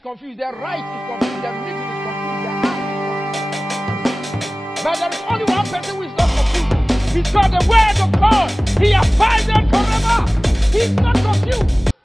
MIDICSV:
0, 0, Header, 1, 4, 480
1, 0, Start_track
1, 0, Tempo, 355030
1, 681, Time_signature, 4, 2, 24, 8
1, 16097, End_track
2, 0, Start_track
2, 0, Title_t, "Cello section"
2, 0, Program_c, 0, 48
2, 682, Note_on_c, 0, 67, 76
2, 683, Note_on_c, 0, 50, 68
2, 686, Note_on_c, 0, 55, 63
2, 8308, Note_off_c, 0, 50, 0
2, 8308, Note_off_c, 0, 67, 0
2, 8310, Note_off_c, 0, 55, 0
2, 16097, End_track
3, 0, Start_track
3, 0, Title_t, "Detuned saw bass"
3, 0, Program_c, 1, 39
3, 8363, Note_on_c, 1, 31, 95
3, 10159, Note_off_c, 1, 31, 0
3, 10282, Note_on_c, 1, 31, 97
3, 10748, Note_off_c, 1, 31, 0
3, 10761, Note_on_c, 1, 43, 82
3, 12188, Note_off_c, 1, 43, 0
3, 12200, Note_on_c, 1, 31, 99
3, 13997, Note_off_c, 1, 31, 0
3, 14122, Note_on_c, 1, 31, 98
3, 14588, Note_off_c, 1, 31, 0
3, 14602, Note_on_c, 1, 43, 84
3, 15555, Note_off_c, 1, 43, 0
3, 15563, Note_on_c, 1, 29, 88
3, 16029, Note_off_c, 1, 29, 0
3, 16042, Note_on_c, 1, 31, 100
3, 16097, Note_off_c, 1, 31, 0
3, 16097, End_track
4, 0, Start_track
4, 0, Title_t, "Drums"
4, 1641, Note_on_c, 9, 38, 101
4, 1777, Note_off_c, 9, 38, 0
4, 3563, Note_on_c, 9, 38, 115
4, 3698, Note_off_c, 9, 38, 0
4, 4510, Note_on_c, 9, 42, 82
4, 4645, Note_off_c, 9, 42, 0
4, 4765, Note_on_c, 9, 42, 71
4, 4900, Note_off_c, 9, 42, 0
4, 5002, Note_on_c, 9, 42, 82
4, 5137, Note_off_c, 9, 42, 0
4, 5245, Note_on_c, 9, 45, 45
4, 5381, Note_off_c, 9, 45, 0
4, 5477, Note_on_c, 9, 38, 105
4, 5485, Note_on_c, 9, 42, 80
4, 5612, Note_off_c, 9, 38, 0
4, 5620, Note_off_c, 9, 42, 0
4, 5725, Note_on_c, 9, 42, 68
4, 5861, Note_off_c, 9, 42, 0
4, 5863, Note_on_c, 9, 45, 49
4, 5963, Note_on_c, 9, 42, 86
4, 5999, Note_off_c, 9, 45, 0
4, 6098, Note_off_c, 9, 42, 0
4, 6439, Note_on_c, 9, 42, 83
4, 6574, Note_off_c, 9, 42, 0
4, 6684, Note_on_c, 9, 42, 65
4, 6819, Note_off_c, 9, 42, 0
4, 6918, Note_on_c, 9, 42, 83
4, 7054, Note_off_c, 9, 42, 0
4, 7167, Note_on_c, 9, 45, 41
4, 7302, Note_off_c, 9, 45, 0
4, 7400, Note_on_c, 9, 42, 76
4, 7411, Note_on_c, 9, 38, 123
4, 7529, Note_on_c, 9, 45, 66
4, 7535, Note_off_c, 9, 42, 0
4, 7546, Note_off_c, 9, 38, 0
4, 7639, Note_on_c, 9, 42, 66
4, 7665, Note_off_c, 9, 45, 0
4, 7774, Note_off_c, 9, 42, 0
4, 7885, Note_on_c, 9, 42, 79
4, 8020, Note_off_c, 9, 42, 0
4, 8363, Note_on_c, 9, 36, 115
4, 8365, Note_on_c, 9, 42, 82
4, 8367, Note_on_c, 9, 49, 99
4, 8494, Note_on_c, 9, 46, 82
4, 8498, Note_off_c, 9, 36, 0
4, 8500, Note_off_c, 9, 42, 0
4, 8502, Note_off_c, 9, 49, 0
4, 8607, Note_on_c, 9, 42, 81
4, 8629, Note_off_c, 9, 46, 0
4, 8735, Note_on_c, 9, 46, 79
4, 8742, Note_off_c, 9, 42, 0
4, 8845, Note_on_c, 9, 42, 97
4, 8870, Note_off_c, 9, 46, 0
4, 8980, Note_off_c, 9, 42, 0
4, 9075, Note_on_c, 9, 45, 78
4, 9083, Note_on_c, 9, 36, 101
4, 9210, Note_off_c, 9, 45, 0
4, 9218, Note_off_c, 9, 36, 0
4, 9313, Note_on_c, 9, 42, 98
4, 9324, Note_on_c, 9, 38, 112
4, 9448, Note_off_c, 9, 42, 0
4, 9459, Note_off_c, 9, 38, 0
4, 9460, Note_on_c, 9, 46, 69
4, 9563, Note_on_c, 9, 42, 79
4, 9566, Note_on_c, 9, 45, 39
4, 9595, Note_off_c, 9, 46, 0
4, 9699, Note_off_c, 9, 42, 0
4, 9701, Note_off_c, 9, 45, 0
4, 9800, Note_on_c, 9, 42, 84
4, 9935, Note_off_c, 9, 42, 0
4, 9936, Note_on_c, 9, 36, 60
4, 10039, Note_on_c, 9, 42, 51
4, 10039, Note_on_c, 9, 45, 60
4, 10071, Note_off_c, 9, 36, 0
4, 10174, Note_off_c, 9, 42, 0
4, 10175, Note_off_c, 9, 45, 0
4, 10175, Note_on_c, 9, 45, 35
4, 10278, Note_on_c, 9, 42, 95
4, 10281, Note_on_c, 9, 36, 117
4, 10310, Note_off_c, 9, 45, 0
4, 10414, Note_off_c, 9, 42, 0
4, 10416, Note_off_c, 9, 36, 0
4, 10421, Note_on_c, 9, 46, 69
4, 10522, Note_on_c, 9, 42, 78
4, 10557, Note_off_c, 9, 46, 0
4, 10657, Note_on_c, 9, 46, 66
4, 10658, Note_off_c, 9, 42, 0
4, 10759, Note_on_c, 9, 42, 89
4, 10792, Note_off_c, 9, 46, 0
4, 10894, Note_off_c, 9, 42, 0
4, 11000, Note_on_c, 9, 36, 106
4, 11004, Note_on_c, 9, 45, 82
4, 11135, Note_off_c, 9, 36, 0
4, 11140, Note_off_c, 9, 45, 0
4, 11239, Note_on_c, 9, 38, 116
4, 11250, Note_on_c, 9, 42, 90
4, 11374, Note_off_c, 9, 38, 0
4, 11385, Note_off_c, 9, 42, 0
4, 11470, Note_on_c, 9, 42, 86
4, 11605, Note_off_c, 9, 42, 0
4, 11613, Note_on_c, 9, 36, 63
4, 11716, Note_on_c, 9, 42, 90
4, 11749, Note_off_c, 9, 36, 0
4, 11851, Note_off_c, 9, 42, 0
4, 11853, Note_on_c, 9, 36, 107
4, 11960, Note_on_c, 9, 46, 49
4, 11988, Note_off_c, 9, 36, 0
4, 12095, Note_off_c, 9, 46, 0
4, 12199, Note_on_c, 9, 36, 122
4, 12205, Note_on_c, 9, 42, 91
4, 12330, Note_on_c, 9, 46, 68
4, 12335, Note_off_c, 9, 36, 0
4, 12340, Note_off_c, 9, 42, 0
4, 12441, Note_on_c, 9, 42, 76
4, 12465, Note_off_c, 9, 46, 0
4, 12576, Note_off_c, 9, 42, 0
4, 12576, Note_on_c, 9, 46, 73
4, 12680, Note_on_c, 9, 42, 83
4, 12711, Note_off_c, 9, 46, 0
4, 12815, Note_off_c, 9, 42, 0
4, 12915, Note_on_c, 9, 45, 80
4, 12919, Note_on_c, 9, 36, 106
4, 13050, Note_off_c, 9, 45, 0
4, 13054, Note_off_c, 9, 36, 0
4, 13155, Note_on_c, 9, 38, 119
4, 13162, Note_on_c, 9, 42, 96
4, 13199, Note_off_c, 9, 38, 0
4, 13199, Note_on_c, 9, 38, 96
4, 13237, Note_off_c, 9, 38, 0
4, 13237, Note_on_c, 9, 38, 79
4, 13296, Note_on_c, 9, 46, 71
4, 13297, Note_off_c, 9, 42, 0
4, 13325, Note_off_c, 9, 46, 0
4, 13325, Note_on_c, 9, 46, 58
4, 13353, Note_off_c, 9, 46, 0
4, 13353, Note_on_c, 9, 46, 49
4, 13372, Note_off_c, 9, 38, 0
4, 13380, Note_off_c, 9, 46, 0
4, 13380, Note_on_c, 9, 46, 40
4, 13401, Note_on_c, 9, 45, 16
4, 13406, Note_off_c, 9, 46, 0
4, 13406, Note_on_c, 9, 46, 35
4, 13412, Note_on_c, 9, 42, 83
4, 13440, Note_off_c, 9, 46, 0
4, 13440, Note_on_c, 9, 46, 27
4, 13444, Note_off_c, 9, 45, 0
4, 13444, Note_on_c, 9, 45, 21
4, 13472, Note_off_c, 9, 46, 0
4, 13472, Note_on_c, 9, 46, 23
4, 13479, Note_off_c, 9, 45, 0
4, 13479, Note_on_c, 9, 45, 27
4, 13504, Note_off_c, 9, 46, 0
4, 13504, Note_on_c, 9, 46, 18
4, 13547, Note_off_c, 9, 42, 0
4, 13615, Note_off_c, 9, 45, 0
4, 13640, Note_off_c, 9, 46, 0
4, 13643, Note_on_c, 9, 42, 84
4, 13774, Note_on_c, 9, 36, 62
4, 13778, Note_off_c, 9, 42, 0
4, 13879, Note_on_c, 9, 45, 56
4, 13887, Note_on_c, 9, 42, 55
4, 13909, Note_off_c, 9, 36, 0
4, 14014, Note_off_c, 9, 45, 0
4, 14016, Note_on_c, 9, 45, 39
4, 14022, Note_off_c, 9, 42, 0
4, 14112, Note_on_c, 9, 42, 97
4, 14121, Note_on_c, 9, 36, 122
4, 14151, Note_off_c, 9, 45, 0
4, 14247, Note_off_c, 9, 42, 0
4, 14256, Note_off_c, 9, 36, 0
4, 14260, Note_on_c, 9, 46, 80
4, 14356, Note_on_c, 9, 42, 73
4, 14396, Note_off_c, 9, 46, 0
4, 14491, Note_off_c, 9, 42, 0
4, 14494, Note_on_c, 9, 46, 67
4, 14602, Note_on_c, 9, 42, 92
4, 14629, Note_off_c, 9, 46, 0
4, 14738, Note_off_c, 9, 42, 0
4, 14842, Note_on_c, 9, 36, 104
4, 14844, Note_on_c, 9, 45, 76
4, 14977, Note_off_c, 9, 36, 0
4, 14979, Note_off_c, 9, 45, 0
4, 15072, Note_on_c, 9, 38, 123
4, 15080, Note_on_c, 9, 42, 93
4, 15207, Note_off_c, 9, 38, 0
4, 15216, Note_off_c, 9, 42, 0
4, 15320, Note_on_c, 9, 42, 80
4, 15323, Note_on_c, 9, 45, 34
4, 15455, Note_off_c, 9, 42, 0
4, 15456, Note_on_c, 9, 36, 64
4, 15458, Note_off_c, 9, 45, 0
4, 15574, Note_on_c, 9, 42, 84
4, 15591, Note_off_c, 9, 36, 0
4, 15696, Note_on_c, 9, 36, 107
4, 15709, Note_off_c, 9, 42, 0
4, 15798, Note_on_c, 9, 46, 52
4, 15831, Note_off_c, 9, 36, 0
4, 15933, Note_off_c, 9, 46, 0
4, 16040, Note_on_c, 9, 42, 84
4, 16043, Note_on_c, 9, 36, 117
4, 16097, Note_off_c, 9, 36, 0
4, 16097, Note_off_c, 9, 42, 0
4, 16097, End_track
0, 0, End_of_file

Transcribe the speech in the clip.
confused, their right is confused, their middle is confused, their up is confused. But there is only one person who is not confused. He's called the Word of God. He abides abided forever. He's not confused.